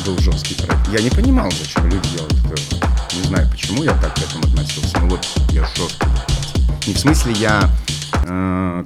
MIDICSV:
0, 0, Header, 1, 2, 480
1, 0, Start_track
1, 0, Tempo, 530973
1, 162, Time_signature, 4, 2, 24, 8
1, 7444, End_track
2, 0, Start_track
2, 0, Title_t, "Drums"
2, 48, Note_on_c, 9, 42, 47
2, 51, Note_on_c, 9, 54, 31
2, 138, Note_off_c, 9, 42, 0
2, 142, Note_off_c, 9, 54, 0
2, 162, Note_on_c, 9, 36, 115
2, 162, Note_on_c, 9, 42, 60
2, 166, Note_on_c, 9, 54, 41
2, 252, Note_off_c, 9, 36, 0
2, 252, Note_off_c, 9, 42, 0
2, 256, Note_off_c, 9, 54, 0
2, 283, Note_on_c, 9, 63, 100
2, 288, Note_on_c, 9, 42, 32
2, 292, Note_on_c, 9, 54, 28
2, 373, Note_off_c, 9, 63, 0
2, 379, Note_off_c, 9, 42, 0
2, 382, Note_off_c, 9, 54, 0
2, 404, Note_on_c, 9, 46, 105
2, 407, Note_on_c, 9, 54, 71
2, 494, Note_off_c, 9, 46, 0
2, 498, Note_off_c, 9, 54, 0
2, 528, Note_on_c, 9, 42, 48
2, 528, Note_on_c, 9, 64, 81
2, 532, Note_on_c, 9, 54, 31
2, 618, Note_off_c, 9, 42, 0
2, 619, Note_off_c, 9, 64, 0
2, 622, Note_off_c, 9, 54, 0
2, 638, Note_on_c, 9, 39, 110
2, 642, Note_on_c, 9, 36, 113
2, 642, Note_on_c, 9, 42, 59
2, 646, Note_on_c, 9, 54, 41
2, 646, Note_on_c, 9, 63, 66
2, 729, Note_off_c, 9, 39, 0
2, 732, Note_off_c, 9, 36, 0
2, 733, Note_off_c, 9, 42, 0
2, 736, Note_off_c, 9, 54, 0
2, 737, Note_off_c, 9, 63, 0
2, 767, Note_on_c, 9, 42, 33
2, 770, Note_on_c, 9, 54, 29
2, 857, Note_off_c, 9, 42, 0
2, 861, Note_off_c, 9, 54, 0
2, 880, Note_on_c, 9, 46, 92
2, 884, Note_on_c, 9, 54, 73
2, 971, Note_off_c, 9, 46, 0
2, 975, Note_off_c, 9, 54, 0
2, 1007, Note_on_c, 9, 36, 61
2, 1007, Note_on_c, 9, 42, 48
2, 1007, Note_on_c, 9, 63, 87
2, 1010, Note_on_c, 9, 54, 30
2, 1097, Note_off_c, 9, 36, 0
2, 1097, Note_off_c, 9, 42, 0
2, 1097, Note_off_c, 9, 63, 0
2, 1101, Note_off_c, 9, 54, 0
2, 1122, Note_on_c, 9, 36, 120
2, 1123, Note_on_c, 9, 42, 59
2, 1127, Note_on_c, 9, 54, 41
2, 1212, Note_off_c, 9, 36, 0
2, 1213, Note_off_c, 9, 42, 0
2, 1217, Note_off_c, 9, 54, 0
2, 1244, Note_on_c, 9, 39, 34
2, 1334, Note_off_c, 9, 39, 0
2, 1361, Note_on_c, 9, 46, 101
2, 1361, Note_on_c, 9, 63, 58
2, 1364, Note_on_c, 9, 54, 73
2, 1451, Note_off_c, 9, 46, 0
2, 1451, Note_off_c, 9, 63, 0
2, 1455, Note_off_c, 9, 54, 0
2, 1487, Note_on_c, 9, 42, 48
2, 1491, Note_on_c, 9, 54, 30
2, 1577, Note_off_c, 9, 42, 0
2, 1581, Note_off_c, 9, 54, 0
2, 1598, Note_on_c, 9, 39, 112
2, 1601, Note_on_c, 9, 36, 116
2, 1602, Note_on_c, 9, 42, 60
2, 1605, Note_on_c, 9, 54, 42
2, 1688, Note_off_c, 9, 39, 0
2, 1692, Note_off_c, 9, 36, 0
2, 1692, Note_off_c, 9, 42, 0
2, 1696, Note_off_c, 9, 54, 0
2, 1721, Note_on_c, 9, 64, 72
2, 1726, Note_on_c, 9, 42, 34
2, 1729, Note_on_c, 9, 54, 28
2, 1812, Note_off_c, 9, 64, 0
2, 1816, Note_off_c, 9, 42, 0
2, 1820, Note_off_c, 9, 54, 0
2, 1841, Note_on_c, 9, 46, 91
2, 1842, Note_on_c, 9, 63, 95
2, 1845, Note_on_c, 9, 54, 72
2, 1932, Note_off_c, 9, 46, 0
2, 1932, Note_off_c, 9, 63, 0
2, 1935, Note_off_c, 9, 54, 0
2, 1967, Note_on_c, 9, 42, 46
2, 1970, Note_on_c, 9, 54, 31
2, 2057, Note_off_c, 9, 42, 0
2, 2061, Note_off_c, 9, 54, 0
2, 2079, Note_on_c, 9, 42, 60
2, 2081, Note_on_c, 9, 36, 113
2, 2083, Note_on_c, 9, 54, 43
2, 2169, Note_off_c, 9, 42, 0
2, 2171, Note_off_c, 9, 36, 0
2, 2173, Note_off_c, 9, 54, 0
2, 2208, Note_on_c, 9, 63, 89
2, 2298, Note_off_c, 9, 63, 0
2, 2320, Note_on_c, 9, 46, 101
2, 2323, Note_on_c, 9, 54, 75
2, 2410, Note_off_c, 9, 46, 0
2, 2414, Note_off_c, 9, 54, 0
2, 2446, Note_on_c, 9, 42, 48
2, 2450, Note_on_c, 9, 54, 31
2, 2452, Note_on_c, 9, 64, 79
2, 2537, Note_off_c, 9, 42, 0
2, 2540, Note_off_c, 9, 54, 0
2, 2542, Note_off_c, 9, 64, 0
2, 2558, Note_on_c, 9, 39, 106
2, 2561, Note_on_c, 9, 36, 109
2, 2562, Note_on_c, 9, 42, 60
2, 2565, Note_on_c, 9, 54, 42
2, 2566, Note_on_c, 9, 63, 60
2, 2648, Note_off_c, 9, 39, 0
2, 2651, Note_off_c, 9, 36, 0
2, 2652, Note_off_c, 9, 42, 0
2, 2656, Note_off_c, 9, 54, 0
2, 2656, Note_off_c, 9, 63, 0
2, 2687, Note_on_c, 9, 42, 35
2, 2691, Note_on_c, 9, 54, 30
2, 2777, Note_off_c, 9, 42, 0
2, 2781, Note_off_c, 9, 54, 0
2, 2800, Note_on_c, 9, 46, 88
2, 2803, Note_on_c, 9, 54, 74
2, 2890, Note_off_c, 9, 46, 0
2, 2894, Note_off_c, 9, 54, 0
2, 2926, Note_on_c, 9, 42, 47
2, 2926, Note_on_c, 9, 63, 94
2, 2929, Note_on_c, 9, 54, 32
2, 3016, Note_off_c, 9, 42, 0
2, 3017, Note_off_c, 9, 63, 0
2, 3020, Note_off_c, 9, 54, 0
2, 3040, Note_on_c, 9, 42, 60
2, 3041, Note_on_c, 9, 36, 113
2, 3044, Note_on_c, 9, 54, 43
2, 3131, Note_off_c, 9, 36, 0
2, 3131, Note_off_c, 9, 42, 0
2, 3134, Note_off_c, 9, 54, 0
2, 3281, Note_on_c, 9, 46, 98
2, 3284, Note_on_c, 9, 63, 57
2, 3285, Note_on_c, 9, 54, 72
2, 3371, Note_off_c, 9, 46, 0
2, 3374, Note_off_c, 9, 63, 0
2, 3375, Note_off_c, 9, 54, 0
2, 3406, Note_on_c, 9, 42, 48
2, 3410, Note_on_c, 9, 54, 31
2, 3497, Note_off_c, 9, 42, 0
2, 3500, Note_off_c, 9, 54, 0
2, 3518, Note_on_c, 9, 39, 109
2, 3521, Note_on_c, 9, 42, 59
2, 3522, Note_on_c, 9, 36, 108
2, 3525, Note_on_c, 9, 54, 42
2, 3608, Note_off_c, 9, 39, 0
2, 3612, Note_off_c, 9, 36, 0
2, 3612, Note_off_c, 9, 42, 0
2, 3615, Note_off_c, 9, 54, 0
2, 3646, Note_on_c, 9, 42, 34
2, 3650, Note_on_c, 9, 54, 30
2, 3737, Note_off_c, 9, 42, 0
2, 3740, Note_off_c, 9, 54, 0
2, 3760, Note_on_c, 9, 46, 87
2, 3764, Note_on_c, 9, 54, 74
2, 3765, Note_on_c, 9, 63, 87
2, 3851, Note_off_c, 9, 46, 0
2, 3854, Note_off_c, 9, 54, 0
2, 3855, Note_off_c, 9, 63, 0
2, 3887, Note_on_c, 9, 42, 48
2, 3890, Note_on_c, 9, 54, 33
2, 3977, Note_off_c, 9, 42, 0
2, 3981, Note_off_c, 9, 54, 0
2, 4002, Note_on_c, 9, 36, 109
2, 4002, Note_on_c, 9, 42, 63
2, 4005, Note_on_c, 9, 54, 45
2, 4092, Note_off_c, 9, 42, 0
2, 4093, Note_off_c, 9, 36, 0
2, 4096, Note_off_c, 9, 54, 0
2, 4128, Note_on_c, 9, 42, 35
2, 4129, Note_on_c, 9, 63, 87
2, 4131, Note_on_c, 9, 54, 30
2, 4218, Note_off_c, 9, 42, 0
2, 4219, Note_off_c, 9, 63, 0
2, 4222, Note_off_c, 9, 54, 0
2, 4243, Note_on_c, 9, 46, 100
2, 4247, Note_on_c, 9, 54, 79
2, 4334, Note_off_c, 9, 46, 0
2, 4337, Note_off_c, 9, 54, 0
2, 4367, Note_on_c, 9, 64, 88
2, 4370, Note_on_c, 9, 42, 49
2, 4373, Note_on_c, 9, 54, 33
2, 4458, Note_off_c, 9, 64, 0
2, 4460, Note_off_c, 9, 42, 0
2, 4464, Note_off_c, 9, 54, 0
2, 4480, Note_on_c, 9, 39, 106
2, 4480, Note_on_c, 9, 63, 61
2, 4483, Note_on_c, 9, 36, 107
2, 4484, Note_on_c, 9, 42, 60
2, 4487, Note_on_c, 9, 54, 44
2, 4570, Note_off_c, 9, 39, 0
2, 4570, Note_off_c, 9, 63, 0
2, 4573, Note_off_c, 9, 36, 0
2, 4574, Note_off_c, 9, 42, 0
2, 4578, Note_off_c, 9, 54, 0
2, 4609, Note_on_c, 9, 42, 35
2, 4612, Note_on_c, 9, 54, 31
2, 4699, Note_off_c, 9, 42, 0
2, 4703, Note_off_c, 9, 54, 0
2, 4724, Note_on_c, 9, 46, 86
2, 4728, Note_on_c, 9, 54, 78
2, 4815, Note_off_c, 9, 46, 0
2, 4818, Note_off_c, 9, 54, 0
2, 4848, Note_on_c, 9, 36, 56
2, 4848, Note_on_c, 9, 63, 91
2, 4849, Note_on_c, 9, 42, 49
2, 4853, Note_on_c, 9, 54, 33
2, 4938, Note_off_c, 9, 36, 0
2, 4938, Note_off_c, 9, 63, 0
2, 4939, Note_off_c, 9, 42, 0
2, 4943, Note_off_c, 9, 54, 0
2, 4962, Note_on_c, 9, 36, 109
2, 4964, Note_on_c, 9, 42, 61
2, 4967, Note_on_c, 9, 54, 45
2, 5053, Note_off_c, 9, 36, 0
2, 5054, Note_off_c, 9, 42, 0
2, 5058, Note_off_c, 9, 54, 0
2, 5085, Note_on_c, 9, 39, 33
2, 5175, Note_off_c, 9, 39, 0
2, 5202, Note_on_c, 9, 46, 92
2, 5206, Note_on_c, 9, 54, 76
2, 5209, Note_on_c, 9, 63, 55
2, 5293, Note_off_c, 9, 46, 0
2, 5296, Note_off_c, 9, 54, 0
2, 5299, Note_off_c, 9, 63, 0
2, 5328, Note_on_c, 9, 42, 51
2, 5332, Note_on_c, 9, 54, 34
2, 5418, Note_off_c, 9, 42, 0
2, 5422, Note_off_c, 9, 54, 0
2, 5439, Note_on_c, 9, 39, 108
2, 5443, Note_on_c, 9, 36, 108
2, 5443, Note_on_c, 9, 42, 64
2, 5446, Note_on_c, 9, 54, 43
2, 5529, Note_off_c, 9, 39, 0
2, 5533, Note_off_c, 9, 36, 0
2, 5533, Note_off_c, 9, 42, 0
2, 5537, Note_off_c, 9, 54, 0
2, 5569, Note_on_c, 9, 42, 35
2, 5572, Note_on_c, 9, 54, 30
2, 5659, Note_off_c, 9, 42, 0
2, 5663, Note_off_c, 9, 54, 0
2, 5679, Note_on_c, 9, 63, 89
2, 5683, Note_on_c, 9, 46, 84
2, 5686, Note_on_c, 9, 54, 75
2, 5769, Note_off_c, 9, 63, 0
2, 5773, Note_off_c, 9, 46, 0
2, 5777, Note_off_c, 9, 54, 0
2, 5809, Note_on_c, 9, 42, 51
2, 5812, Note_on_c, 9, 54, 33
2, 5899, Note_off_c, 9, 42, 0
2, 5903, Note_off_c, 9, 54, 0
2, 5923, Note_on_c, 9, 36, 105
2, 5924, Note_on_c, 9, 42, 65
2, 5928, Note_on_c, 9, 54, 44
2, 6013, Note_off_c, 9, 36, 0
2, 6015, Note_off_c, 9, 42, 0
2, 6018, Note_off_c, 9, 54, 0
2, 6044, Note_on_c, 9, 63, 89
2, 6134, Note_off_c, 9, 63, 0
2, 6164, Note_on_c, 9, 46, 96
2, 6168, Note_on_c, 9, 54, 80
2, 6255, Note_off_c, 9, 46, 0
2, 6258, Note_off_c, 9, 54, 0
2, 6282, Note_on_c, 9, 64, 81
2, 6289, Note_on_c, 9, 42, 52
2, 6293, Note_on_c, 9, 54, 33
2, 6372, Note_off_c, 9, 64, 0
2, 6380, Note_off_c, 9, 42, 0
2, 6383, Note_off_c, 9, 54, 0
2, 6399, Note_on_c, 9, 39, 111
2, 6402, Note_on_c, 9, 42, 63
2, 6403, Note_on_c, 9, 36, 102
2, 6405, Note_on_c, 9, 63, 57
2, 6406, Note_on_c, 9, 54, 45
2, 6489, Note_off_c, 9, 39, 0
2, 6493, Note_off_c, 9, 36, 0
2, 6493, Note_off_c, 9, 42, 0
2, 6495, Note_off_c, 9, 63, 0
2, 6496, Note_off_c, 9, 54, 0
2, 6527, Note_on_c, 9, 42, 36
2, 6531, Note_on_c, 9, 54, 32
2, 6618, Note_off_c, 9, 42, 0
2, 6621, Note_off_c, 9, 54, 0
2, 6642, Note_on_c, 9, 46, 86
2, 6646, Note_on_c, 9, 54, 80
2, 6732, Note_off_c, 9, 46, 0
2, 6736, Note_off_c, 9, 54, 0
2, 6766, Note_on_c, 9, 63, 84
2, 6768, Note_on_c, 9, 42, 53
2, 6772, Note_on_c, 9, 54, 34
2, 6856, Note_off_c, 9, 63, 0
2, 6859, Note_off_c, 9, 42, 0
2, 6862, Note_off_c, 9, 54, 0
2, 6881, Note_on_c, 9, 42, 64
2, 6882, Note_on_c, 9, 36, 109
2, 6885, Note_on_c, 9, 54, 46
2, 6971, Note_off_c, 9, 42, 0
2, 6973, Note_off_c, 9, 36, 0
2, 6975, Note_off_c, 9, 54, 0
2, 7121, Note_on_c, 9, 46, 94
2, 7125, Note_on_c, 9, 54, 78
2, 7128, Note_on_c, 9, 63, 60
2, 7212, Note_off_c, 9, 46, 0
2, 7215, Note_off_c, 9, 54, 0
2, 7219, Note_off_c, 9, 63, 0
2, 7248, Note_on_c, 9, 42, 52
2, 7251, Note_on_c, 9, 54, 34
2, 7338, Note_off_c, 9, 42, 0
2, 7342, Note_off_c, 9, 54, 0
2, 7358, Note_on_c, 9, 39, 113
2, 7362, Note_on_c, 9, 36, 106
2, 7362, Note_on_c, 9, 42, 65
2, 7444, Note_off_c, 9, 36, 0
2, 7444, Note_off_c, 9, 39, 0
2, 7444, Note_off_c, 9, 42, 0
2, 7444, End_track
0, 0, End_of_file